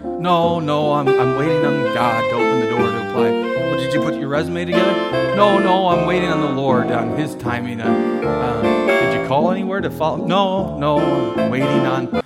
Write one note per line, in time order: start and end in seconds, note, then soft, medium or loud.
0.03 0.30 C4 soft
0.03 0.30 D4 soft
0.03 0.30 F4 soft
0.43 0.76 G2 medium
0.43 0.77 B3 medium
0.82 1.08 G#3 soft
0.82 1.08 B3 soft
0.82 1.09 F4 soft
0.82 1.09 G4 soft
1.07 1.43 G4 medium
1.21 1.55 C2 medium
1.47 1.85 B4 medium
1.60 1.87 A3 soft
1.60 1.87 C4 soft
1.60 1.87 E4 soft
1.85 2.38 C5 loud
2.00 2.33 G1 medium
2.37 2.65 A3 soft
2.37 2.65 C4 soft
2.37 2.66 E4 soft
2.37 2.74 A4 medium
2.77 3.11 G2 medium
2.77 3.11 G3 medium
2.77 3.13 G4 medium
3.16 3.43 G3 soft
3.16 3.43 A#3 soft
3.16 3.43 F4 soft
3.16 3.42 A#4 medium
3.43 4.20 C5 medium
3.56 3.89 C2 medium
3.56 3.89 E3 medium
3.94 4.21 A#3 soft
3.94 4.21 C4 soft
3.94 4.21 E4 soft
4.33 4.67 F2 medium
4.72 4.99 F3 soft
4.72 4.99 A3 soft
4.72 5.09 C4 medium
4.72 4.99 E4 medium
4.72 5.09 F4 medium
4.72 5.09 A4 medium
4.72 5.09 D5 loud
5.11 5.45 C2 medium
5.11 5.28 A3 medium
5.11 5.28 E4 medium
5.11 5.28 F4 medium
5.11 5.27 C5 medium
5.28 5.37 C5 medium
5.38 5.76 C4 medium
5.38 5.77 F4 medium
5.38 5.77 A4 medium
5.38 5.77 D5 loud
5.50 5.77 F3 soft
5.50 5.77 A3 soft
5.50 5.77 E4 soft
5.90 6.23 D2 medium
5.90 6.13 A3 medium
5.90 6.13 D#4 medium
5.90 6.13 F#4 medium
5.90 6.13 C5 medium
6.16 6.54 F#3 medium
6.16 6.54 C4 medium
6.16 6.54 D#4 medium
6.16 6.54 A4 medium
6.28 6.55 F#3 soft
6.28 6.55 C4 soft
6.28 6.55 D4 soft
6.28 6.55 D#4 medium
6.68 7.01 A1 medium
6.68 7.01 A2 medium
6.68 7.28 D#3 medium
6.68 7.28 A3 medium
6.68 7.28 C4 medium
6.68 7.28 F#4 medium
7.07 7.33 F#3 soft
7.07 7.33 C4 soft
7.07 7.34 D4 soft
7.07 7.34 D#4 soft
7.45 7.79 G2 medium
7.83 8.21 F3 medium
7.83 8.10 G3 soft
7.83 8.11 A3 soft
7.83 8.11 A#3 soft
7.83 8.21 A#3 medium
7.83 8.21 D4 medium
7.83 8.11 F4 medium
7.83 8.21 G4 medium
8.23 8.57 D2 medium
8.23 8.59 F3 medium
8.23 8.59 D4 medium
8.23 8.59 A4 medium
8.23 8.59 A#4 medium
8.61 8.88 G3 soft
8.61 8.88 A3 soft
8.61 8.86 A3 medium
8.61 8.89 A#3 soft
8.61 8.86 D4 medium
8.61 8.89 F4 soft
8.61 8.86 F4 medium
8.61 8.86 C5 loud
8.87 9.23 A#3 medium
8.87 9.23 E4 medium
8.87 9.23 G4 medium
8.87 9.24 C#5 loud
9.01 9.35 A1 medium
9.39 9.66 G3 soft
9.39 9.66 A3 soft
9.39 9.66 A#3 soft
9.39 9.66 C#4 medium
9.78 10.12 E1 medium
10.17 10.44 G3 soft
10.17 10.44 A3 soft
10.17 10.44 A#3 soft
10.17 10.45 C#4 medium
10.57 10.91 D2 medium
10.57 10.91 D3 medium
10.95 11.22 F3 soft
10.95 11.22 G3 soft
10.95 11.22 C4 soft
10.95 11.33 C4 medium
10.95 11.23 D4 soft
10.95 11.23 E4 soft
10.95 11.32 F4 medium
10.95 11.32 A4 medium
10.95 11.32 D5 medium
11.35 11.69 A1 medium
11.35 11.68 A2 medium
11.35 11.47 A3 medium
11.35 11.47 E4 medium
11.35 11.47 F4 medium
11.35 11.47 C5 medium
11.61 11.97 C4 medium
11.61 11.97 F4 medium
11.61 11.97 A4 medium
11.61 11.97 D5 loud
11.73 12.00 F3 soft
11.73 12.00 G3 soft
11.73 12.00 C4 soft
11.73 12.00 D4 soft
11.73 12.00 E4 soft
12.12 12.21 E2 medium
12.12 12.21 D4 medium
12.12 12.21 G#4 medium
12.12 12.21 B4 medium
12.12 12.21 F5 loud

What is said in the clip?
No, no, I'm, I'm waiting on God to open the door to apply. Well, did you put your resume together? No, no, I'm waiting on the Lord, on His timing. Uh, uh, did you call anywhere to follow? No, no, I'm waiting on